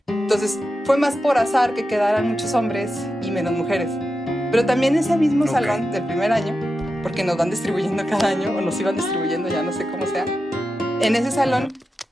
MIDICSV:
0, 0, Header, 1, 3, 480
1, 0, Start_track
1, 0, Key_signature, -4, "major"
1, 0, Tempo, 522648
1, 75, Time_signature, 4, 2, 24, 8
1, 10703, End_track
2, 0, Start_track
2, 0, Title_t, "Nylon-string guitar"
2, 0, Program_c, 0, 24
2, 7528, Note_on_c, 0, 61, 66
2, 7768, Note_off_c, 0, 61, 0
2, 7775, Note_on_c, 0, 63, 70
2, 8003, Note_off_c, 0, 63, 0
2, 8014, Note_on_c, 0, 63, 64
2, 8228, Note_off_c, 0, 63, 0
2, 8253, Note_on_c, 0, 67, 81
2, 8723, Note_off_c, 0, 67, 0
2, 8727, Note_on_c, 0, 68, 84
2, 9183, Note_off_c, 0, 68, 0
2, 9194, Note_on_c, 0, 68, 73
2, 9425, Note_off_c, 0, 68, 0
2, 9428, Note_on_c, 0, 67, 74
2, 9494, Note_off_c, 0, 67, 0
2, 9663, Note_on_c, 0, 65, 76
2, 9906, Note_off_c, 0, 65, 0
2, 9917, Note_on_c, 0, 65, 71
2, 10163, Note_off_c, 0, 65, 0
2, 10163, Note_on_c, 0, 61, 61
2, 10605, Note_off_c, 0, 61, 0
2, 10703, End_track
3, 0, Start_track
3, 0, Title_t, "Steel-string acoustic guitar"
3, 0, Program_c, 1, 25
3, 74, Note_on_c, 1, 56, 60
3, 80, Note_on_c, 1, 67, 53
3, 314, Note_on_c, 1, 60, 43
3, 563, Note_on_c, 1, 63, 48
3, 787, Note_off_c, 1, 60, 0
3, 790, Note_on_c, 1, 60, 48
3, 1022, Note_off_c, 1, 63, 0
3, 1033, Note_on_c, 1, 63, 45
3, 1257, Note_off_c, 1, 67, 0
3, 1268, Note_on_c, 1, 67, 52
3, 1506, Note_off_c, 1, 63, 0
3, 1517, Note_on_c, 1, 63, 47
3, 1740, Note_off_c, 1, 67, 0
3, 1751, Note_on_c, 1, 67, 47
3, 1987, Note_on_c, 1, 46, 64
3, 1991, Note_off_c, 1, 67, 0
3, 1994, Note_on_c, 1, 65, 54
3, 1996, Note_off_c, 1, 56, 0
3, 2045, Note_off_c, 1, 63, 0
3, 2226, Note_off_c, 1, 60, 0
3, 2230, Note_on_c, 1, 61, 45
3, 2474, Note_on_c, 1, 60, 49
3, 2716, Note_off_c, 1, 61, 0
3, 2719, Note_on_c, 1, 61, 47
3, 2947, Note_off_c, 1, 60, 0
3, 2951, Note_on_c, 1, 60, 47
3, 3184, Note_off_c, 1, 65, 0
3, 3188, Note_on_c, 1, 65, 53
3, 3430, Note_off_c, 1, 60, 0
3, 3434, Note_on_c, 1, 60, 49
3, 3675, Note_off_c, 1, 65, 0
3, 3678, Note_on_c, 1, 65, 51
3, 3912, Note_off_c, 1, 46, 0
3, 3916, Note_off_c, 1, 65, 0
3, 3916, Note_on_c, 1, 49, 65
3, 3920, Note_on_c, 1, 65, 50
3, 4149, Note_off_c, 1, 61, 0
3, 4153, Note_on_c, 1, 56, 50
3, 4396, Note_off_c, 1, 60, 0
3, 4400, Note_on_c, 1, 60, 49
3, 4625, Note_off_c, 1, 56, 0
3, 4636, Note_on_c, 1, 56, 49
3, 4860, Note_off_c, 1, 60, 0
3, 4871, Note_on_c, 1, 60, 51
3, 5094, Note_off_c, 1, 65, 0
3, 5105, Note_on_c, 1, 65, 57
3, 5334, Note_off_c, 1, 60, 0
3, 5345, Note_on_c, 1, 60, 49
3, 5580, Note_off_c, 1, 65, 0
3, 5591, Note_on_c, 1, 65, 49
3, 5831, Note_on_c, 1, 51, 64
3, 5834, Note_off_c, 1, 65, 0
3, 5836, Note_off_c, 1, 49, 0
3, 5838, Note_on_c, 1, 67, 51
3, 5879, Note_off_c, 1, 60, 0
3, 5884, Note_off_c, 1, 56, 0
3, 6072, Note_on_c, 1, 58, 48
3, 6313, Note_on_c, 1, 63, 50
3, 6539, Note_off_c, 1, 58, 0
3, 6550, Note_on_c, 1, 58, 47
3, 6789, Note_off_c, 1, 63, 0
3, 6792, Note_on_c, 1, 63, 48
3, 7031, Note_off_c, 1, 67, 0
3, 7034, Note_on_c, 1, 67, 56
3, 7268, Note_off_c, 1, 63, 0
3, 7272, Note_on_c, 1, 63, 51
3, 7512, Note_off_c, 1, 67, 0
3, 7515, Note_on_c, 1, 67, 51
3, 7752, Note_off_c, 1, 51, 0
3, 7756, Note_on_c, 1, 56, 62
3, 7801, Note_off_c, 1, 58, 0
3, 7999, Note_on_c, 1, 60, 45
3, 8229, Note_off_c, 1, 63, 0
3, 8233, Note_on_c, 1, 63, 50
3, 8713, Note_off_c, 1, 60, 0
3, 8716, Note_on_c, 1, 60, 46
3, 8948, Note_off_c, 1, 63, 0
3, 8959, Note_on_c, 1, 63, 52
3, 9193, Note_off_c, 1, 67, 0
3, 9197, Note_on_c, 1, 67, 53
3, 9426, Note_off_c, 1, 63, 0
3, 9437, Note_on_c, 1, 63, 46
3, 9675, Note_off_c, 1, 56, 0
3, 9681, Note_on_c, 1, 46, 62
3, 9724, Note_off_c, 1, 63, 0
3, 9724, Note_off_c, 1, 67, 0
3, 9920, Note_off_c, 1, 60, 0
3, 9924, Note_on_c, 1, 61, 48
3, 10397, Note_on_c, 1, 65, 52
3, 10630, Note_off_c, 1, 61, 0
3, 10633, Note_on_c, 1, 61, 50
3, 10703, Note_off_c, 1, 46, 0
3, 10703, Note_off_c, 1, 61, 0
3, 10703, Note_off_c, 1, 65, 0
3, 10703, End_track
0, 0, End_of_file